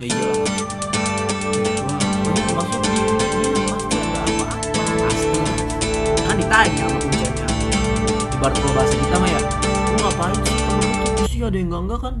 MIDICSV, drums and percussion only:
0, 0, Header, 1, 2, 480
1, 0, Start_track
1, 0, Tempo, 476190
1, 106, Time_signature, 4, 2, 24, 8
1, 11353, End_track
2, 0, Start_track
2, 0, Title_t, "Drums"
2, 106, Note_on_c, 9, 42, 87
2, 206, Note_off_c, 9, 42, 0
2, 226, Note_on_c, 9, 42, 37
2, 326, Note_off_c, 9, 42, 0
2, 346, Note_on_c, 9, 42, 33
2, 446, Note_off_c, 9, 42, 0
2, 466, Note_on_c, 9, 42, 37
2, 566, Note_off_c, 9, 42, 0
2, 585, Note_on_c, 9, 42, 86
2, 686, Note_off_c, 9, 42, 0
2, 706, Note_on_c, 9, 42, 37
2, 807, Note_off_c, 9, 42, 0
2, 826, Note_on_c, 9, 42, 61
2, 927, Note_off_c, 9, 42, 0
2, 945, Note_on_c, 9, 42, 37
2, 1046, Note_off_c, 9, 42, 0
2, 1066, Note_on_c, 9, 42, 87
2, 1166, Note_off_c, 9, 42, 0
2, 1186, Note_on_c, 9, 42, 37
2, 1286, Note_off_c, 9, 42, 0
2, 1305, Note_on_c, 9, 42, 59
2, 1406, Note_off_c, 9, 42, 0
2, 1425, Note_on_c, 9, 42, 38
2, 1526, Note_off_c, 9, 42, 0
2, 1546, Note_on_c, 9, 42, 89
2, 1646, Note_off_c, 9, 42, 0
2, 1665, Note_on_c, 9, 42, 36
2, 1766, Note_off_c, 9, 42, 0
2, 1786, Note_on_c, 9, 42, 61
2, 1886, Note_off_c, 9, 42, 0
2, 1906, Note_on_c, 9, 42, 38
2, 2006, Note_off_c, 9, 42, 0
2, 2025, Note_on_c, 9, 42, 86
2, 2126, Note_off_c, 9, 42, 0
2, 2145, Note_on_c, 9, 42, 36
2, 2246, Note_off_c, 9, 42, 0
2, 2265, Note_on_c, 9, 42, 34
2, 2366, Note_off_c, 9, 42, 0
2, 2385, Note_on_c, 9, 42, 36
2, 2486, Note_off_c, 9, 42, 0
2, 2505, Note_on_c, 9, 42, 83
2, 2606, Note_off_c, 9, 42, 0
2, 2625, Note_on_c, 9, 42, 34
2, 2726, Note_off_c, 9, 42, 0
2, 2745, Note_on_c, 9, 42, 58
2, 2846, Note_off_c, 9, 42, 0
2, 2865, Note_on_c, 9, 42, 36
2, 2966, Note_off_c, 9, 42, 0
2, 2985, Note_on_c, 9, 42, 86
2, 3086, Note_off_c, 9, 42, 0
2, 3106, Note_on_c, 9, 42, 36
2, 3207, Note_off_c, 9, 42, 0
2, 3226, Note_on_c, 9, 42, 55
2, 3327, Note_off_c, 9, 42, 0
2, 3346, Note_on_c, 9, 42, 36
2, 3447, Note_off_c, 9, 42, 0
2, 3466, Note_on_c, 9, 42, 84
2, 3567, Note_off_c, 9, 42, 0
2, 3586, Note_on_c, 9, 42, 36
2, 3686, Note_off_c, 9, 42, 0
2, 3705, Note_on_c, 9, 42, 57
2, 3806, Note_off_c, 9, 42, 0
2, 3825, Note_on_c, 9, 42, 36
2, 3926, Note_off_c, 9, 42, 0
2, 3945, Note_on_c, 9, 42, 80
2, 4046, Note_off_c, 9, 42, 0
2, 4065, Note_on_c, 9, 42, 35
2, 4166, Note_off_c, 9, 42, 0
2, 4185, Note_on_c, 9, 42, 33
2, 4286, Note_off_c, 9, 42, 0
2, 4305, Note_on_c, 9, 42, 34
2, 4406, Note_off_c, 9, 42, 0
2, 4425, Note_on_c, 9, 42, 83
2, 4526, Note_off_c, 9, 42, 0
2, 4545, Note_on_c, 9, 42, 36
2, 4646, Note_off_c, 9, 42, 0
2, 4665, Note_on_c, 9, 42, 59
2, 4766, Note_off_c, 9, 42, 0
2, 4785, Note_on_c, 9, 42, 34
2, 4886, Note_off_c, 9, 42, 0
2, 4905, Note_on_c, 9, 42, 83
2, 5006, Note_off_c, 9, 42, 0
2, 5025, Note_on_c, 9, 42, 35
2, 5126, Note_off_c, 9, 42, 0
2, 5145, Note_on_c, 9, 42, 54
2, 5246, Note_off_c, 9, 42, 0
2, 5265, Note_on_c, 9, 42, 35
2, 5366, Note_off_c, 9, 42, 0
2, 5385, Note_on_c, 9, 42, 81
2, 5486, Note_off_c, 9, 42, 0
2, 5505, Note_on_c, 9, 42, 33
2, 5606, Note_off_c, 9, 42, 0
2, 5625, Note_on_c, 9, 42, 57
2, 5726, Note_off_c, 9, 42, 0
2, 5745, Note_on_c, 9, 42, 35
2, 5846, Note_off_c, 9, 42, 0
2, 5865, Note_on_c, 9, 42, 82
2, 5966, Note_off_c, 9, 42, 0
2, 5985, Note_on_c, 9, 42, 35
2, 6086, Note_off_c, 9, 42, 0
2, 6105, Note_on_c, 9, 42, 31
2, 6206, Note_off_c, 9, 42, 0
2, 6226, Note_on_c, 9, 42, 34
2, 6326, Note_off_c, 9, 42, 0
2, 6345, Note_on_c, 9, 42, 78
2, 6446, Note_off_c, 9, 42, 0
2, 6466, Note_on_c, 9, 42, 35
2, 6567, Note_off_c, 9, 42, 0
2, 6585, Note_on_c, 9, 42, 57
2, 6686, Note_off_c, 9, 42, 0
2, 6705, Note_on_c, 9, 42, 33
2, 6806, Note_off_c, 9, 42, 0
2, 6825, Note_on_c, 9, 42, 80
2, 6926, Note_off_c, 9, 42, 0
2, 6945, Note_on_c, 9, 42, 35
2, 7046, Note_off_c, 9, 42, 0
2, 7065, Note_on_c, 9, 42, 54
2, 7166, Note_off_c, 9, 42, 0
2, 7185, Note_on_c, 9, 42, 35
2, 7286, Note_off_c, 9, 42, 0
2, 7306, Note_on_c, 9, 42, 82
2, 7406, Note_off_c, 9, 42, 0
2, 7426, Note_on_c, 9, 42, 34
2, 7526, Note_off_c, 9, 42, 0
2, 7546, Note_on_c, 9, 42, 54
2, 7646, Note_off_c, 9, 42, 0
2, 7666, Note_on_c, 9, 42, 34
2, 7767, Note_off_c, 9, 42, 0
2, 7786, Note_on_c, 9, 42, 81
2, 7886, Note_off_c, 9, 42, 0
2, 7906, Note_on_c, 9, 42, 33
2, 8007, Note_off_c, 9, 42, 0
2, 8026, Note_on_c, 9, 42, 31
2, 8127, Note_off_c, 9, 42, 0
2, 8146, Note_on_c, 9, 42, 35
2, 8246, Note_off_c, 9, 42, 0
2, 8266, Note_on_c, 9, 42, 79
2, 8366, Note_off_c, 9, 42, 0
2, 8386, Note_on_c, 9, 42, 34
2, 8486, Note_off_c, 9, 42, 0
2, 8506, Note_on_c, 9, 42, 58
2, 8606, Note_off_c, 9, 42, 0
2, 8626, Note_on_c, 9, 42, 34
2, 8727, Note_off_c, 9, 42, 0
2, 8746, Note_on_c, 9, 42, 84
2, 8847, Note_off_c, 9, 42, 0
2, 8866, Note_on_c, 9, 42, 34
2, 8967, Note_off_c, 9, 42, 0
2, 8986, Note_on_c, 9, 42, 55
2, 9087, Note_off_c, 9, 42, 0
2, 9106, Note_on_c, 9, 42, 35
2, 9207, Note_off_c, 9, 42, 0
2, 9226, Note_on_c, 9, 42, 84
2, 9327, Note_off_c, 9, 42, 0
2, 9347, Note_on_c, 9, 42, 34
2, 9447, Note_off_c, 9, 42, 0
2, 9466, Note_on_c, 9, 42, 58
2, 9567, Note_off_c, 9, 42, 0
2, 9586, Note_on_c, 9, 42, 33
2, 9687, Note_off_c, 9, 42, 0
2, 9706, Note_on_c, 9, 42, 84
2, 9807, Note_off_c, 9, 42, 0
2, 9827, Note_on_c, 9, 42, 36
2, 9927, Note_off_c, 9, 42, 0
2, 9947, Note_on_c, 9, 42, 32
2, 10048, Note_off_c, 9, 42, 0
2, 10067, Note_on_c, 9, 42, 35
2, 10168, Note_off_c, 9, 42, 0
2, 10187, Note_on_c, 9, 42, 83
2, 10287, Note_off_c, 9, 42, 0
2, 10307, Note_on_c, 9, 42, 35
2, 10408, Note_off_c, 9, 42, 0
2, 10427, Note_on_c, 9, 42, 58
2, 10527, Note_off_c, 9, 42, 0
2, 10546, Note_on_c, 9, 42, 35
2, 10647, Note_off_c, 9, 42, 0
2, 10666, Note_on_c, 9, 42, 85
2, 10767, Note_off_c, 9, 42, 0
2, 10787, Note_on_c, 9, 42, 36
2, 10887, Note_off_c, 9, 42, 0
2, 10906, Note_on_c, 9, 42, 57
2, 11007, Note_off_c, 9, 42, 0
2, 11027, Note_on_c, 9, 42, 37
2, 11127, Note_off_c, 9, 42, 0
2, 11147, Note_on_c, 9, 42, 84
2, 11247, Note_off_c, 9, 42, 0
2, 11267, Note_on_c, 9, 42, 35
2, 11353, Note_off_c, 9, 42, 0
2, 11353, End_track
0, 0, End_of_file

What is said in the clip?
Ya iyalah harus lah anjing eh gua kalau maksudnya, gua- maksudnya gue bingung nih dia pasti ada apa-apa di Pasti. atas. Kan ditanya sama kuncennya. Ibarat kalau bahasa kita mah ya lu ngapain sih temen lu tuh? Pasti ada yang enggak enggak kan?